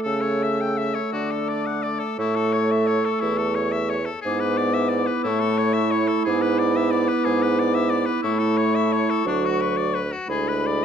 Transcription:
Already playing: A3 A4
0.03 C#3 A4 E6
0.22 C#5
0.43 E5
0.61 G5
0.78 E5
0.95 C#5
1.12 D3 F#4 D6
1.32 A4
1.49 D5
1.66 F#5
1.83 D5
2.00 A4
2.19 A2 A3 E4 A4 C#6
2.36 A4
2.53 C#5
2.72 E5
2.87 C#5
3.05 A4
3.21 E2 E4
3.38 A4
3.55 C#5
3.72 E5
3.90 C#5
4.06 A4
4.22 G#2 G#4 D6
4.26 B3 E4
4.40 B4
4.58 D5
4.74 E5
4.89 D5
5.07 B4
5.24 A2 A3 E4 C#6
5.40 A4
5.58 C#5
5.74 E5
5.92 C#5
6.08 A4
6.25 G#2 B3 G#4 D6
6.42 B4
6.59 D5
6.76 E5
6.91 D5
7.09 B4
7.25 G#2 G#4
7.42 B4
7.60 D5
7.75 E5
7.90 D5
8.06 B4
8.23 A2 A3 E4 C#6
8.39 A4
8.58 C#5
8.75 E5
8.93 C#5
9.10 A4
9.25 D2 F#3 D4 F#4
9.46 F#4
9.61 B4
9.77 D5
9.95 B4
10.12 F#4
10.27 D2 G#3 E4 G#4 B5
10.48 B4
10.67 D5

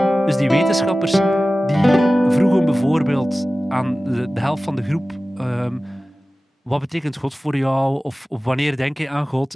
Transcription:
Already playing: G3 C4
0.50 E4
1.14 G3
1.74 G2
1.84 B3
1.89 D4
1.94 G4
1.99 B4

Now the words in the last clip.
Dus die wetenschappers die vroegen bijvoorbeeld aan de, de helft van de groep, um, wat betekent God voor jou? Of, of wanneer denk je aan God?